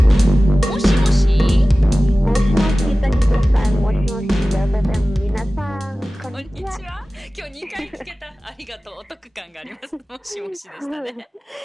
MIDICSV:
0, 0, Header, 1, 4, 480
1, 0, Start_track
1, 0, Key_signature, -2, "minor"
1, 0, Tempo, 431655
1, 1896, Time_signature, 4, 2, 24, 8
1, 12607, End_track
2, 0, Start_track
2, 0, Title_t, "Ambient pad"
2, 0, Program_c, 0, 92
2, 0, Note_on_c, 0, 55, 75
2, 11550, Note_off_c, 0, 55, 0
2, 12607, End_track
3, 0, Start_track
3, 0, Title_t, "Wobble bass"
3, 0, Program_c, 1, 39
3, 0, Note_on_c, 1, 31, 95
3, 680, Note_off_c, 1, 31, 0
3, 936, Note_on_c, 1, 31, 99
3, 2359, Note_off_c, 1, 31, 0
3, 2377, Note_on_c, 1, 29, 95
3, 3320, Note_off_c, 1, 29, 0
3, 3336, Note_on_c, 1, 31, 96
3, 3800, Note_off_c, 1, 31, 0
3, 3817, Note_on_c, 1, 31, 97
3, 4520, Note_off_c, 1, 31, 0
3, 4776, Note_on_c, 1, 31, 98
3, 6200, Note_off_c, 1, 31, 0
3, 6216, Note_on_c, 1, 43, 93
3, 7160, Note_off_c, 1, 43, 0
3, 7175, Note_on_c, 1, 31, 98
3, 7639, Note_off_c, 1, 31, 0
3, 7656, Note_on_c, 1, 31, 94
3, 8360, Note_off_c, 1, 31, 0
3, 8616, Note_on_c, 1, 31, 100
3, 10040, Note_off_c, 1, 31, 0
3, 10056, Note_on_c, 1, 34, 92
3, 10760, Note_off_c, 1, 34, 0
3, 11016, Note_on_c, 1, 31, 97
3, 11480, Note_off_c, 1, 31, 0
3, 12607, End_track
4, 0, Start_track
4, 0, Title_t, "Drums"
4, 109, Note_on_c, 9, 64, 77
4, 115, Note_on_c, 9, 38, 37
4, 214, Note_on_c, 9, 63, 97
4, 216, Note_on_c, 9, 42, 79
4, 220, Note_off_c, 9, 64, 0
4, 226, Note_off_c, 9, 38, 0
4, 326, Note_off_c, 9, 63, 0
4, 327, Note_off_c, 9, 42, 0
4, 697, Note_on_c, 9, 37, 61
4, 697, Note_on_c, 9, 42, 80
4, 808, Note_off_c, 9, 37, 0
4, 808, Note_off_c, 9, 42, 0
4, 836, Note_on_c, 9, 63, 67
4, 937, Note_on_c, 9, 38, 123
4, 948, Note_off_c, 9, 63, 0
4, 1048, Note_off_c, 9, 38, 0
4, 1076, Note_on_c, 9, 42, 37
4, 1177, Note_off_c, 9, 42, 0
4, 1177, Note_on_c, 9, 42, 78
4, 1289, Note_off_c, 9, 42, 0
4, 1555, Note_on_c, 9, 37, 50
4, 1555, Note_on_c, 9, 64, 80
4, 1559, Note_on_c, 9, 63, 97
4, 1657, Note_on_c, 9, 36, 63
4, 1657, Note_on_c, 9, 42, 78
4, 1666, Note_off_c, 9, 37, 0
4, 1666, Note_off_c, 9, 64, 0
4, 1670, Note_off_c, 9, 63, 0
4, 1768, Note_off_c, 9, 36, 0
4, 1768, Note_off_c, 9, 42, 0
4, 1897, Note_on_c, 9, 36, 115
4, 2008, Note_off_c, 9, 36, 0
4, 2030, Note_on_c, 9, 64, 82
4, 2133, Note_on_c, 9, 63, 92
4, 2137, Note_on_c, 9, 42, 74
4, 2141, Note_off_c, 9, 64, 0
4, 2244, Note_off_c, 9, 63, 0
4, 2248, Note_off_c, 9, 42, 0
4, 2617, Note_on_c, 9, 37, 59
4, 2617, Note_on_c, 9, 42, 78
4, 2728, Note_off_c, 9, 37, 0
4, 2728, Note_off_c, 9, 42, 0
4, 2752, Note_on_c, 9, 63, 65
4, 2857, Note_on_c, 9, 38, 114
4, 2863, Note_off_c, 9, 63, 0
4, 2968, Note_off_c, 9, 38, 0
4, 2996, Note_on_c, 9, 42, 36
4, 3097, Note_off_c, 9, 42, 0
4, 3097, Note_on_c, 9, 42, 72
4, 3208, Note_off_c, 9, 42, 0
4, 3475, Note_on_c, 9, 36, 103
4, 3475, Note_on_c, 9, 63, 86
4, 3476, Note_on_c, 9, 37, 50
4, 3480, Note_on_c, 9, 64, 74
4, 3577, Note_off_c, 9, 36, 0
4, 3577, Note_off_c, 9, 37, 0
4, 3577, Note_on_c, 9, 36, 59
4, 3577, Note_on_c, 9, 37, 48
4, 3577, Note_on_c, 9, 42, 76
4, 3586, Note_off_c, 9, 63, 0
4, 3591, Note_off_c, 9, 64, 0
4, 3688, Note_off_c, 9, 36, 0
4, 3689, Note_off_c, 9, 37, 0
4, 3689, Note_off_c, 9, 42, 0
4, 3716, Note_on_c, 9, 37, 58
4, 3817, Note_on_c, 9, 36, 115
4, 3828, Note_off_c, 9, 37, 0
4, 3928, Note_off_c, 9, 36, 0
4, 3956, Note_on_c, 9, 38, 35
4, 3963, Note_on_c, 9, 64, 71
4, 4052, Note_on_c, 9, 63, 80
4, 4057, Note_on_c, 9, 42, 72
4, 4067, Note_off_c, 9, 38, 0
4, 4074, Note_off_c, 9, 64, 0
4, 4163, Note_off_c, 9, 63, 0
4, 4168, Note_off_c, 9, 42, 0
4, 4536, Note_on_c, 9, 42, 74
4, 4648, Note_off_c, 9, 42, 0
4, 4675, Note_on_c, 9, 63, 60
4, 4776, Note_on_c, 9, 38, 112
4, 4786, Note_off_c, 9, 63, 0
4, 4887, Note_off_c, 9, 38, 0
4, 4916, Note_on_c, 9, 42, 34
4, 5017, Note_off_c, 9, 42, 0
4, 5017, Note_on_c, 9, 42, 71
4, 5128, Note_off_c, 9, 42, 0
4, 5385, Note_on_c, 9, 63, 78
4, 5390, Note_on_c, 9, 64, 79
4, 5497, Note_off_c, 9, 63, 0
4, 5497, Note_on_c, 9, 36, 61
4, 5497, Note_on_c, 9, 42, 72
4, 5501, Note_off_c, 9, 64, 0
4, 5608, Note_off_c, 9, 36, 0
4, 5608, Note_off_c, 9, 42, 0
4, 5736, Note_on_c, 9, 36, 109
4, 5848, Note_off_c, 9, 36, 0
4, 5881, Note_on_c, 9, 64, 68
4, 5973, Note_on_c, 9, 63, 81
4, 5978, Note_on_c, 9, 42, 69
4, 5992, Note_off_c, 9, 64, 0
4, 6084, Note_off_c, 9, 63, 0
4, 6089, Note_off_c, 9, 42, 0
4, 6457, Note_on_c, 9, 42, 73
4, 6568, Note_off_c, 9, 42, 0
4, 6597, Note_on_c, 9, 63, 61
4, 6698, Note_on_c, 9, 38, 108
4, 6709, Note_off_c, 9, 63, 0
4, 6809, Note_off_c, 9, 38, 0
4, 6836, Note_on_c, 9, 42, 34
4, 6937, Note_off_c, 9, 42, 0
4, 6937, Note_on_c, 9, 42, 72
4, 7048, Note_off_c, 9, 42, 0
4, 7312, Note_on_c, 9, 64, 79
4, 7315, Note_on_c, 9, 36, 100
4, 7323, Note_on_c, 9, 63, 84
4, 7416, Note_off_c, 9, 36, 0
4, 7416, Note_on_c, 9, 36, 59
4, 7417, Note_on_c, 9, 42, 73
4, 7423, Note_off_c, 9, 64, 0
4, 7434, Note_off_c, 9, 63, 0
4, 7527, Note_off_c, 9, 36, 0
4, 7528, Note_off_c, 9, 42, 0
4, 7656, Note_on_c, 9, 36, 108
4, 7767, Note_off_c, 9, 36, 0
4, 7794, Note_on_c, 9, 64, 71
4, 7796, Note_on_c, 9, 38, 33
4, 7897, Note_on_c, 9, 42, 73
4, 7897, Note_on_c, 9, 63, 92
4, 7905, Note_off_c, 9, 64, 0
4, 7907, Note_off_c, 9, 38, 0
4, 8008, Note_off_c, 9, 42, 0
4, 8008, Note_off_c, 9, 63, 0
4, 8377, Note_on_c, 9, 42, 75
4, 8488, Note_off_c, 9, 42, 0
4, 8517, Note_on_c, 9, 63, 63
4, 8618, Note_on_c, 9, 38, 102
4, 8628, Note_off_c, 9, 63, 0
4, 8729, Note_off_c, 9, 38, 0
4, 8755, Note_on_c, 9, 42, 35
4, 8857, Note_off_c, 9, 42, 0
4, 8857, Note_on_c, 9, 42, 73
4, 8969, Note_off_c, 9, 42, 0
4, 9237, Note_on_c, 9, 63, 81
4, 9241, Note_on_c, 9, 64, 68
4, 9336, Note_on_c, 9, 36, 56
4, 9337, Note_on_c, 9, 42, 73
4, 9348, Note_off_c, 9, 63, 0
4, 9352, Note_off_c, 9, 64, 0
4, 9448, Note_off_c, 9, 36, 0
4, 9448, Note_off_c, 9, 42, 0
4, 9576, Note_on_c, 9, 36, 109
4, 9688, Note_off_c, 9, 36, 0
4, 9714, Note_on_c, 9, 64, 77
4, 9814, Note_on_c, 9, 63, 78
4, 9816, Note_on_c, 9, 42, 76
4, 9825, Note_off_c, 9, 64, 0
4, 9925, Note_off_c, 9, 63, 0
4, 9927, Note_off_c, 9, 42, 0
4, 10296, Note_on_c, 9, 42, 77
4, 10408, Note_off_c, 9, 42, 0
4, 10436, Note_on_c, 9, 63, 56
4, 10536, Note_on_c, 9, 38, 106
4, 10547, Note_off_c, 9, 63, 0
4, 10648, Note_off_c, 9, 38, 0
4, 10675, Note_on_c, 9, 42, 37
4, 10775, Note_off_c, 9, 42, 0
4, 10775, Note_on_c, 9, 42, 77
4, 10887, Note_off_c, 9, 42, 0
4, 10914, Note_on_c, 9, 38, 35
4, 11026, Note_off_c, 9, 38, 0
4, 11152, Note_on_c, 9, 64, 80
4, 11155, Note_on_c, 9, 36, 97
4, 11160, Note_on_c, 9, 63, 84
4, 11256, Note_on_c, 9, 42, 78
4, 11257, Note_off_c, 9, 36, 0
4, 11257, Note_on_c, 9, 36, 56
4, 11263, Note_off_c, 9, 64, 0
4, 11271, Note_off_c, 9, 63, 0
4, 11367, Note_off_c, 9, 42, 0
4, 11368, Note_off_c, 9, 36, 0
4, 12607, End_track
0, 0, End_of_file